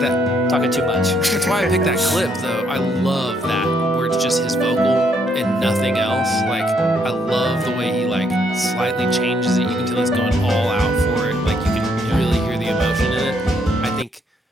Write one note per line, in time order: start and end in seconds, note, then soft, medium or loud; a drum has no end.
0.00 0.24 E3 soft
0.00 0.56 B4 medium
0.07 0.23 B2 medium
0.07 0.54 B3 medium
0.07 0.54 E4 medium
0.07 0.54 F#4 medium
0.07 0.42 B4 medium
0.07 0.42 E5 medium
0.07 0.41 F#5 medium
0.26 0.90 B2 medium
0.26 0.69 B2 loud
0.44 0.60 B4 soft
0.44 0.60 E5 soft
0.44 0.60 F#5 soft
0.58 0.88 B3 soft
0.58 0.88 E4 medium
0.58 0.88 F#4 medium
0.58 0.76 F#4 medium
0.58 0.74 A4 medium
0.58 0.75 B4 soft
0.58 0.75 E5 soft
0.58 0.74 F#5 medium
0.74 0.90 E2 medium
0.74 1.63 A#4 loud
0.74 0.92 B4 medium
0.74 0.92 E5 medium
0.74 0.92 F#5 medium
0.93 1.57 F#2 soft
0.93 1.37 F#2 loud
0.93 1.39 E3 medium
0.93 1.39 A#3 soft
0.93 1.39 C#4 medium
0.93 1.10 E4 medium
0.93 1.10 A#4 medium
0.93 1.10 C#5 medium
0.93 1.10 F#5 medium
1.12 1.25 A#4 soft
1.12 1.25 C#5 soft
1.12 1.26 F#5 medium
1.26 muted cavaquinho stroke soft
1.41 1.60 C#3 medium
1.41 1.88 E3 medium
1.41 1.88 A#3 medium
1.41 1.88 C#4 medium
1.41 1.59 A#4 soft
1.41 1.59 C#5 medium
1.41 1.58 F#5 medium
1.61 2.04 F#2 loud
1.61 2.25 C#3 medium
1.61 1.91 E4 soft
1.61 1.94 F#4 medium
1.61 1.92 A#4 medium
1.61 1.92 C#5 medium
1.61 1.93 F#5 medium
1.92 2.15 E3 medium
1.92 2.16 A#3 medium
1.92 2.16 C#4 medium
1.92 2.09 E4 medium
1.92 2.09 A#4 medium
1.92 2.08 C#5 medium
1.92 2.07 F#5 medium
2.08 2.27 A#2 medium
2.08 2.26 A#4 soft
2.08 2.26 C#5 soft
2.08 2.41 D#5 medium
2.08 2.25 F#5 medium
2.27 2.56 B2 medium
2.27 2.91 B2 medium
2.27 2.73 F#3 medium
2.27 2.73 A3 medium
2.27 2.43 D#4 medium
2.27 2.73 D#4 medium
2.27 2.43 A4 medium
2.27 2.43 B4 medium
2.27 2.43 D#5 medium
2.44 2.59 A4 soft
2.44 2.59 B4 medium
2.44 2.62 C5 medium
2.44 2.60 D#5 medium
2.60 3.01 B4 medium
2.60 muted cavaquinho stroke soft
2.75 2.90 F#3 medium
2.75 3.06 F#3 medium
2.75 3.05 A3 medium
2.75 3.06 D#4 medium
2.75 3.09 A4 medium
2.75 3.09 B4 medium
2.75 3.09 D#5 medium
2.95 3.59 F#2 medium
2.95 3.38 F#3 medium
3.12 3.40 F#3 medium
3.12 3.40 A3 medium
3.12 3.41 D#4 medium
3.12 3.26 A4 soft
3.12 3.26 B4 soft
3.12 3.27 D#5 soft
3.26 3.43 D#4 medium
3.26 3.43 A4 medium
3.26 3.35 A4 medium
3.26 3.42 B4 medium
3.26 3.41 D#5 medium
3.42 3.58 D#3 medium
3.42 4.06 B3 medium
3.42 4.06 D4 medium
3.42 4.06 G4 medium
3.42 4.31 G4 loud
3.42 3.60 A4 medium
3.42 3.60 B4 medium
3.42 3.59 D#5 medium
3.61 4.26 E3 medium
3.61 4.05 E3 loud
3.61 3.77 D4 medium
3.61 3.77 G4 medium
3.61 3.78 B4 medium
3.61 3.78 E5 medium
3.80 3.94 G4 soft
3.80 3.94 B4 soft
3.80 3.95 E5 soft
3.94 muted cavaquinho stroke soft
4.09 4.29 B2 medium
4.09 4.39 B3 medium
4.09 4.39 D4 medium
4.09 4.27 G4 medium
4.09 4.40 G4 medium
4.09 4.26 B4 medium
4.09 4.26 E5 medium
4.27 4.92 B2 medium
4.27 4.72 E3 medium
4.27 4.59 D4 soft
4.27 4.60 G4 soft
4.27 4.60 B4 medium
4.27 4.61 E5 medium
4.46 4.74 B3 medium
4.46 4.74 D4 medium
4.46 4.74 G4 medium
4.60 4.77 D4 medium
4.60 4.76 G4 medium
4.60 4.75 B4 medium
4.60 4.68 D5 loud
4.60 4.74 E5 medium
4.75 4.95 B2 medium
4.75 5.12 G3 medium
4.75 5.12 B3 medium
4.75 5.13 E4 medium
4.75 4.93 G4 soft
4.75 4.93 B4 soft
4.75 4.92 E5 medium
4.75 5.09 E5 medium
4.95 5.59 C3 medium
4.95 5.24 C3 loud
4.95 5.11 G4 medium
4.95 5.11 B4 medium
4.95 5.11 C5 medium
4.95 5.11 E5 medium
5.12 5.41 G3 medium
5.12 5.41 B3 medium
5.12 5.41 E4 medium
5.12 5.26 B4 medium
5.12 5.26 C5 soft
5.12 5.20 D5 medium
5.12 5.26 E5 medium
5.27 5.42 C5 medium
5.27 muted cavaquinho stroke soft
5.41 5.58 G3 medium
5.41 5.89 G3 medium
5.41 5.90 E4 medium
5.41 5.76 B4 medium
5.41 5.77 C5 medium
5.41 5.76 E5 medium
5.62 6.26 G2 medium
5.62 6.05 G3 loud
5.62 5.93 C5 medium
5.78 5.93 B4 soft
5.78 5.92 C5 soft
5.78 5.93 E5 medium
5.93 6.23 G3 medium
5.93 6.24 B3 medium
5.93 6.24 E4 medium
5.93 6.10 G4 soft
5.93 6.08 B4 medium
5.93 6.09 C5 medium
5.93 6.02 E5 medium
5.93 6.07 E5 medium
6.09 6.25 A#2 medium
6.09 6.27 B4 medium
6.09 6.27 C5 medium
6.09 6.26 E5 medium
6.09 6.48 G5 loud
6.29 6.72 A2 loud
6.29 6.94 A2 medium
6.29 6.62 G3 medium
6.29 6.62 C#4 soft
6.29 6.44 E4 medium
6.29 6.62 E4 medium
6.29 6.45 A4 medium
6.29 6.45 C#5 medium
6.29 6.45 G5 medium
6.46 6.60 A4 soft
6.46 6.61 C#5 soft
6.46 6.62 F#5 loud
6.46 6.61 G5 medium
6.60 6.98 E5 medium
6.60 muted cavaquinho stroke soft
6.76 6.97 E3 medium
6.76 7.24 G3 medium
6.76 7.24 C#4 medium
6.76 7.24 E4 medium
6.76 6.94 A4 medium
6.76 6.94 C#5 medium
6.76 6.93 G5 medium
6.96 7.39 A2 loud
6.96 7.61 E3 medium
6.96 7.26 E4 medium
6.96 7.30 G4 medium
6.96 7.27 A4 medium
6.96 7.28 C#5 medium
6.96 7.28 G5 medium
7.27 7.61 G3 medium
7.27 7.61 C#4 medium
7.27 7.44 E4 medium
7.27 7.61 E4 medium
7.27 7.44 A4 medium
7.27 7.46 B4 loud
7.27 7.43 C#5 medium
7.27 7.42 G5 medium
7.43 7.63 E3 medium
7.43 7.61 A4 soft
7.43 7.61 C#5 soft
7.43 8.02 D#5 loud
7.43 7.60 G5 medium
7.62 7.92 B2 medium
7.62 8.27 B2 medium
7.62 7.75 F#3 medium
7.62 7.75 B3 medium
7.62 7.76 D#4 soft
7.62 7.78 F#4 medium
7.62 7.79 B4 medium
7.62 7.79 D#5 medium
7.62 7.79 F#5 medium
7.81 8.09 F#3 medium
7.81 8.09 B3 medium
7.81 8.09 D#4 medium
7.81 7.96 B4 soft
7.81 7.96 D#5 soft
7.81 7.96 F#5 soft
7.96 muted cavaquinho stroke soft
8.11 8.26 F#3 medium
8.11 8.57 F#3 medium
8.11 8.58 B3 medium
8.11 8.58 D#4 medium
8.11 8.46 B4 medium
8.11 8.45 D#5 medium
8.11 8.45 F#5 medium
8.30 8.94 F#2 medium
8.30 8.73 F#3 loud
8.30 8.77 F#5 loud
8.49 8.63 B4 soft
8.49 8.63 D#5 soft
8.49 8.63 F#5 medium
8.63 8.83 F#3 medium
8.63 8.83 B3 medium
8.63 8.83 D#4 medium
8.63 8.79 F#4 medium
8.63 8.79 B4 medium
8.63 8.78 D#5 medium
8.63 8.77 F#5 medium
8.78 8.94 B2 medium
8.78 9.67 B4 medium
8.78 8.96 B4 medium
8.78 8.95 D#5 medium
8.78 8.95 F#5 medium
8.97 9.61 B2 medium
8.97 9.42 F#3 medium
8.97 9.41 F#3 loud
8.97 9.42 B3 soft
8.97 9.42 D#4 medium
8.97 9.13 F#4 medium
8.97 9.13 B4 medium
8.97 9.13 D#5 medium
8.97 9.13 F#5 medium
9.14 9.28 B4 soft
9.14 9.28 D#5 soft
9.14 9.28 F#5 medium
9.29 muted cavaquinho stroke soft
9.45 9.91 F#3 medium
9.45 9.63 F#3 medium
9.45 9.91 B3 medium
9.45 9.91 D#4 medium
9.45 9.63 B4 soft
9.45 9.62 D#5 medium
9.45 9.62 F#5 medium
9.64 10.28 F#2 medium
9.64 10.08 B2 medium
9.64 9.95 F#4 soft
9.64 9.96 A4 medium
9.64 9.96 B4 medium
9.64 9.96 D#5 medium
9.64 9.96 F#5 medium
9.95 10.27 F#3 medium
9.95 10.28 B3 medium
9.95 10.28 D#4 medium
9.95 10.12 F#4 medium
9.95 10.04 B4 medium
9.95 10.13 B4 medium
9.95 10.11 D#5 medium
9.95 10.11 F#5 medium
10.12 10.31 A2 medium
10.12 10.30 B4 soft
10.12 10.28 D5 medium
10.12 10.29 D#5 soft
10.12 10.28 F#5 medium
10.31 10.59 G2 loud
10.31 10.95 G2 medium
10.31 10.41 F#3 medium
10.31 10.42 B3 medium
10.31 10.46 D4 medium
10.31 10.42 D4 medium
10.31 10.47 G4 medium
10.31 10.47 B4 medium
10.31 10.47 F#5 medium
10.31 kick medium
10.31 cross-stick medium
10.31 ride soft
10.48 10.77 F#3 medium
10.48 10.77 B3 medium
10.48 10.77 D4 medium
10.48 10.63 G4 soft
10.48 10.63 B4 medium
10.48 10.61 C5 medium
10.48 10.63 F#5 medium
10.48 cross-stick medium
10.62 11.26 B4 loud
10.62 muted cavaquinho stroke soft
10.62 ride soft
10.77 10.93 D3 medium
10.77 11.25 B3 medium
10.77 11.25 D4 medium
10.77 11.13 B4 medium
10.77 11.12 F#5 medium
10.77 kick medium
10.77 cross-stick medium
10.77 ride soft
10.81 11.13 G4 medium
10.98 11.41 D3 loud
10.98 11.62 D3 medium
10.98 kick medium
10.98 ride soft
11.16 11.31 G4 soft
11.16 11.31 B4 soft
11.16 11.31 F#5 soft
11.16 cross-stick medium
11.30 11.51 F#3 medium
11.30 11.51 B3 medium
11.30 11.47 D4 medium
11.30 11.51 D4 medium
11.30 11.48 G4 medium
11.30 11.46 G4 medium
11.30 11.45 B4 soft
11.30 11.44 F#5 medium
11.30 ride soft
11.43 11.60 G#2 medium
11.43 11.63 G4 soft
11.43 12.31 A4 medium
11.43 11.63 B4 medium
11.43 11.62 F#5 medium
11.43 kick medium
11.43 cross-stick medium
11.43 ride soft
11.64 12.28 A2 medium
11.64 12.08 A2 loud
11.64 11.96 G3 medium
11.64 11.96 C#4 medium
11.64 11.80 E4 medium
11.64 11.96 E4 medium
11.64 11.80 A4 medium
11.64 11.81 C#5 medium
11.64 11.81 G5 medium
11.64 kick medium
11.64 ride medium
11.82 11.96 A4 soft
11.82 11.97 C#5 soft
11.82 11.97 G5 soft
11.82 cross-stick medium
11.97 muted cavaquinho stroke soft
11.97 cross-stick medium
11.97 ride soft
12.10 12.32 E3 medium
12.10 12.59 G3 medium
12.10 12.59 C#4 medium
12.10 12.59 E4 medium
12.10 12.30 A4 soft
12.10 12.29 C#5 medium
12.10 12.29 G5 medium
12.10 kick medium
12.10 ride soft
12.31 12.75 A2 medium
12.31 12.96 E3 medium
12.31 12.62 E4 medium
12.31 12.47 G4 medium
12.31 12.62 A4 medium
12.31 12.63 C#5 medium
12.31 12.64 G5 medium
12.31 kick medium
12.31 cross-stick medium
12.31 ride soft
12.63 12.96 G3 medium
12.63 12.96 C#4 medium
12.63 12.80 E4 medium
12.63 12.96 E4 medium
12.63 12.80 A4 medium
12.63 12.80 B4 medium
12.63 12.78 C#5 medium
12.63 12.78 G5 medium
12.63 ride soft
12.78 12.99 E3 medium
12.78 12.97 A4 soft
12.78 12.96 C#5 soft
12.78 13.20 D5 medium
12.78 12.96 G5 soft
12.78 kick medium
12.78 cross-stick medium
12.78 ride soft
12.98 13.27 A2 medium
12.98 13.63 A2 medium
12.98 13.09 F#3 medium
12.98 13.10 C4 medium
12.98 13.14 D4 medium
12.98 13.10 D4 medium
12.98 13.14 C5 medium
12.98 13.14 D5 medium
12.98 13.14 F#5 medium
12.98 kick medium
12.98 cross-stick medium
12.98 ride soft
13.15 13.45 F#3 medium
13.15 13.45 C4 medium
13.15 13.45 D4 medium
13.15 13.30 C5 soft
13.15 13.34 C5 medium
13.15 13.30 D5 soft
13.15 13.30 F#5 medium
13.15 cross-stick medium
13.31 13.66 B4 medium
13.31 muted cavaquinho stroke soft
13.31 ride soft
13.45 13.61 A2 medium
13.45 13.94 F#3 medium
13.45 13.94 C4 medium
13.45 13.81 C5 medium
13.45 13.80 D5 medium
13.45 13.80 F#5 medium
13.45 kick medium
13.45 cross-stick medium
13.45 ride medium
13.49 13.94 D4 medium
13.66 14.02 A2 loud
13.66 14.02 A2 medium
13.66 13.97 A4 medium
13.66 kick medium
13.66 ride medium
13.84 13.98 C5 soft
13.84 13.99 D5 soft
13.84 13.99 F#5 medium
13.84 cross-stick medium
13.99 14.02 F#3 medium
13.99 14.02 D4 soft
13.99 ride medium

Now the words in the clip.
that- talking too much. That's why I picked that clip though. I love that where it's just his vocal Mm-hmm. and nothing else. Like I love the way he like slightly changes it. You can tell he's going all out for it. Like you can Yeah. really hear the emotion in it. I think